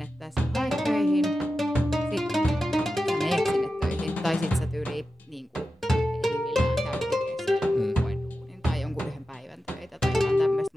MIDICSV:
0, 0, Header, 1, 5, 480
1, 0, Start_track
1, 0, Tempo, 689655
1, 260, Time_signature, 3, 2, 24, 8
1, 7433, End_track
2, 0, Start_track
2, 0, Title_t, "Oud"
2, 0, Program_c, 0, 24
2, 382, Note_on_c, 0, 60, 70
2, 493, Note_off_c, 0, 60, 0
2, 496, Note_on_c, 0, 62, 72
2, 541, Note_off_c, 0, 62, 0
2, 543, Note_on_c, 0, 63, 64
2, 592, Note_off_c, 0, 63, 0
2, 594, Note_on_c, 0, 62, 75
2, 858, Note_off_c, 0, 62, 0
2, 861, Note_on_c, 0, 63, 82
2, 1104, Note_off_c, 0, 63, 0
2, 1107, Note_on_c, 0, 62, 76
2, 1337, Note_off_c, 0, 62, 0
2, 1340, Note_on_c, 0, 63, 85
2, 1509, Note_off_c, 0, 63, 0
2, 1512, Note_on_c, 0, 65, 73
2, 1589, Note_off_c, 0, 65, 0
2, 1598, Note_on_c, 0, 65, 63
2, 1625, Note_off_c, 0, 65, 0
2, 1629, Note_on_c, 0, 63, 89
2, 1724, Note_off_c, 0, 63, 0
2, 1727, Note_on_c, 0, 62, 74
2, 1816, Note_off_c, 0, 62, 0
2, 1818, Note_on_c, 0, 65, 76
2, 1897, Note_off_c, 0, 65, 0
2, 1900, Note_on_c, 0, 63, 85
2, 1979, Note_off_c, 0, 63, 0
2, 1990, Note_on_c, 0, 65, 83
2, 2063, Note_off_c, 0, 65, 0
2, 2066, Note_on_c, 0, 67, 92
2, 2136, Note_off_c, 0, 67, 0
2, 2145, Note_on_c, 0, 65, 95
2, 2223, Note_off_c, 0, 65, 0
2, 2231, Note_on_c, 0, 65, 83
2, 2303, Note_off_c, 0, 65, 0
2, 2306, Note_on_c, 0, 67, 94
2, 2348, Note_off_c, 0, 67, 0
2, 2350, Note_on_c, 0, 69, 77
2, 2399, Note_off_c, 0, 69, 0
2, 2405, Note_on_c, 0, 67, 96
2, 3473, Note_off_c, 0, 67, 0
2, 4056, Note_on_c, 0, 70, 55
2, 4101, Note_off_c, 0, 70, 0
2, 4104, Note_on_c, 0, 69, 78
2, 4338, Note_off_c, 0, 69, 0
2, 4341, Note_on_c, 0, 70, 83
2, 4559, Note_off_c, 0, 70, 0
2, 4564, Note_on_c, 0, 72, 97
2, 4711, Note_off_c, 0, 72, 0
2, 4714, Note_on_c, 0, 74, 98
2, 4877, Note_off_c, 0, 74, 0
2, 4880, Note_on_c, 0, 70, 74
2, 4949, Note_off_c, 0, 70, 0
2, 4957, Note_on_c, 0, 72, 87
2, 5143, Note_on_c, 0, 65, 61
2, 5146, Note_off_c, 0, 72, 0
2, 5186, Note_off_c, 0, 65, 0
2, 5202, Note_on_c, 0, 67, 82
2, 6061, Note_off_c, 0, 67, 0
2, 6979, Note_on_c, 0, 67, 99
2, 7059, Note_off_c, 0, 67, 0
2, 7063, Note_on_c, 0, 69, 96
2, 7101, Note_off_c, 0, 69, 0
2, 7103, Note_on_c, 0, 67, 99
2, 7433, Note_off_c, 0, 67, 0
2, 7433, End_track
3, 0, Start_track
3, 0, Title_t, "Darbuka"
3, 262, Note_on_c, 9, 64, 71
3, 332, Note_off_c, 9, 64, 0
3, 506, Note_on_c, 9, 63, 68
3, 575, Note_off_c, 9, 63, 0
3, 748, Note_on_c, 9, 62, 26
3, 818, Note_off_c, 9, 62, 0
3, 982, Note_on_c, 9, 63, 60
3, 1052, Note_off_c, 9, 63, 0
3, 1219, Note_on_c, 9, 64, 88
3, 1289, Note_off_c, 9, 64, 0
3, 1702, Note_on_c, 9, 64, 84
3, 1772, Note_off_c, 9, 64, 0
3, 1939, Note_on_c, 9, 63, 63
3, 2009, Note_off_c, 9, 63, 0
3, 2423, Note_on_c, 9, 63, 68
3, 2492, Note_off_c, 9, 63, 0
3, 2663, Note_on_c, 9, 63, 51
3, 2732, Note_off_c, 9, 63, 0
3, 2779, Note_on_c, 9, 62, 63
3, 2849, Note_off_c, 9, 62, 0
3, 2905, Note_on_c, 9, 63, 73
3, 2975, Note_off_c, 9, 63, 0
3, 3024, Note_on_c, 9, 62, 86
3, 3094, Note_off_c, 9, 62, 0
3, 3140, Note_on_c, 9, 64, 95
3, 3210, Note_off_c, 9, 64, 0
3, 3384, Note_on_c, 9, 63, 80
3, 3453, Note_off_c, 9, 63, 0
3, 3626, Note_on_c, 9, 62, 25
3, 3695, Note_off_c, 9, 62, 0
3, 3863, Note_on_c, 9, 63, 63
3, 3933, Note_off_c, 9, 63, 0
3, 4101, Note_on_c, 9, 64, 80
3, 4171, Note_off_c, 9, 64, 0
3, 4588, Note_on_c, 9, 64, 73
3, 4657, Note_off_c, 9, 64, 0
3, 4827, Note_on_c, 9, 63, 73
3, 4896, Note_off_c, 9, 63, 0
3, 5072, Note_on_c, 9, 62, 25
3, 5141, Note_off_c, 9, 62, 0
3, 5310, Note_on_c, 9, 63, 68
3, 5379, Note_off_c, 9, 63, 0
3, 5546, Note_on_c, 9, 64, 85
3, 5615, Note_off_c, 9, 64, 0
3, 6028, Note_on_c, 9, 64, 85
3, 6098, Note_off_c, 9, 64, 0
3, 6265, Note_on_c, 9, 63, 80
3, 6335, Note_off_c, 9, 63, 0
3, 6504, Note_on_c, 9, 62, 25
3, 6573, Note_off_c, 9, 62, 0
3, 6742, Note_on_c, 9, 63, 66
3, 6812, Note_off_c, 9, 63, 0
3, 6982, Note_on_c, 9, 64, 89
3, 7051, Note_off_c, 9, 64, 0
3, 7433, End_track
4, 0, Start_track
4, 0, Title_t, "Frame drum"
4, 255, Note_on_c, 9, 64, 93
4, 325, Note_off_c, 9, 64, 0
4, 496, Note_on_c, 9, 64, 76
4, 566, Note_off_c, 9, 64, 0
4, 975, Note_on_c, 9, 64, 67
4, 1045, Note_off_c, 9, 64, 0
4, 1221, Note_on_c, 9, 64, 92
4, 1291, Note_off_c, 9, 64, 0
4, 1702, Note_on_c, 9, 64, 88
4, 1771, Note_off_c, 9, 64, 0
4, 1943, Note_on_c, 9, 64, 65
4, 2013, Note_off_c, 9, 64, 0
4, 2423, Note_on_c, 9, 64, 67
4, 2493, Note_off_c, 9, 64, 0
4, 2660, Note_on_c, 9, 64, 87
4, 2730, Note_off_c, 9, 64, 0
4, 3143, Note_on_c, 9, 64, 85
4, 3213, Note_off_c, 9, 64, 0
4, 3386, Note_on_c, 9, 64, 70
4, 3456, Note_off_c, 9, 64, 0
4, 3868, Note_on_c, 9, 64, 69
4, 3938, Note_off_c, 9, 64, 0
4, 4107, Note_on_c, 9, 64, 93
4, 4177, Note_off_c, 9, 64, 0
4, 4583, Note_on_c, 9, 64, 96
4, 4653, Note_off_c, 9, 64, 0
4, 4823, Note_on_c, 9, 64, 73
4, 4892, Note_off_c, 9, 64, 0
4, 5304, Note_on_c, 9, 64, 76
4, 5373, Note_off_c, 9, 64, 0
4, 5542, Note_on_c, 9, 64, 90
4, 5611, Note_off_c, 9, 64, 0
4, 6016, Note_on_c, 9, 64, 92
4, 6086, Note_off_c, 9, 64, 0
4, 6262, Note_on_c, 9, 64, 75
4, 6331, Note_off_c, 9, 64, 0
4, 6740, Note_on_c, 9, 64, 72
4, 6810, Note_off_c, 9, 64, 0
4, 6976, Note_on_c, 9, 64, 92
4, 7045, Note_off_c, 9, 64, 0
4, 7433, End_track
5, 0, Start_track
5, 0, Title_t, "Riq"
5, 25, Note_on_c, 9, 54, 17
5, 95, Note_off_c, 9, 54, 0
5, 264, Note_on_c, 9, 54, 62
5, 334, Note_off_c, 9, 54, 0
5, 504, Note_on_c, 9, 54, 42
5, 574, Note_off_c, 9, 54, 0
5, 746, Note_on_c, 9, 54, 19
5, 816, Note_off_c, 9, 54, 0
5, 984, Note_on_c, 9, 54, 43
5, 1053, Note_off_c, 9, 54, 0
5, 1221, Note_on_c, 9, 54, 57
5, 1291, Note_off_c, 9, 54, 0
5, 1465, Note_on_c, 9, 54, 18
5, 1534, Note_off_c, 9, 54, 0
5, 1704, Note_on_c, 9, 54, 59
5, 1774, Note_off_c, 9, 54, 0
5, 1942, Note_on_c, 9, 54, 51
5, 2011, Note_off_c, 9, 54, 0
5, 2181, Note_on_c, 9, 54, 19
5, 2250, Note_off_c, 9, 54, 0
5, 2420, Note_on_c, 9, 54, 44
5, 2490, Note_off_c, 9, 54, 0
5, 2659, Note_on_c, 9, 54, 51
5, 2721, Note_off_c, 9, 54, 0
5, 2721, Note_on_c, 9, 54, 58
5, 2776, Note_off_c, 9, 54, 0
5, 2776, Note_on_c, 9, 54, 65
5, 2838, Note_off_c, 9, 54, 0
5, 2838, Note_on_c, 9, 54, 64
5, 2897, Note_off_c, 9, 54, 0
5, 2897, Note_on_c, 9, 54, 78
5, 2959, Note_off_c, 9, 54, 0
5, 2959, Note_on_c, 9, 54, 76
5, 3018, Note_off_c, 9, 54, 0
5, 3018, Note_on_c, 9, 54, 87
5, 3079, Note_off_c, 9, 54, 0
5, 3079, Note_on_c, 9, 54, 83
5, 3137, Note_off_c, 9, 54, 0
5, 3137, Note_on_c, 9, 54, 73
5, 3206, Note_off_c, 9, 54, 0
5, 3377, Note_on_c, 9, 54, 47
5, 3447, Note_off_c, 9, 54, 0
5, 3616, Note_on_c, 9, 54, 17
5, 3686, Note_off_c, 9, 54, 0
5, 3863, Note_on_c, 9, 54, 45
5, 3933, Note_off_c, 9, 54, 0
5, 4103, Note_on_c, 9, 54, 70
5, 4173, Note_off_c, 9, 54, 0
5, 4341, Note_on_c, 9, 54, 18
5, 4411, Note_off_c, 9, 54, 0
5, 4580, Note_on_c, 9, 54, 69
5, 4649, Note_off_c, 9, 54, 0
5, 4823, Note_on_c, 9, 54, 54
5, 4892, Note_off_c, 9, 54, 0
5, 5062, Note_on_c, 9, 54, 19
5, 5132, Note_off_c, 9, 54, 0
5, 5306, Note_on_c, 9, 54, 51
5, 5375, Note_off_c, 9, 54, 0
5, 5540, Note_on_c, 9, 54, 62
5, 5609, Note_off_c, 9, 54, 0
5, 5781, Note_on_c, 9, 54, 19
5, 5850, Note_off_c, 9, 54, 0
5, 6021, Note_on_c, 9, 54, 58
5, 6091, Note_off_c, 9, 54, 0
5, 6259, Note_on_c, 9, 54, 54
5, 6329, Note_off_c, 9, 54, 0
5, 6496, Note_on_c, 9, 54, 18
5, 6565, Note_off_c, 9, 54, 0
5, 6737, Note_on_c, 9, 54, 48
5, 6806, Note_off_c, 9, 54, 0
5, 6974, Note_on_c, 9, 54, 63
5, 7044, Note_off_c, 9, 54, 0
5, 7221, Note_on_c, 9, 54, 20
5, 7290, Note_off_c, 9, 54, 0
5, 7433, End_track
0, 0, End_of_file